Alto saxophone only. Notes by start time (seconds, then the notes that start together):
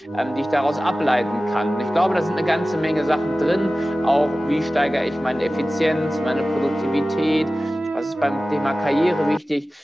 0.03 D#4
1.41 G#4
1.85 F#4
2.78 E4
5.43 E4
5.49 D#4
6.81 G4
7.26 E4
8.16 D#4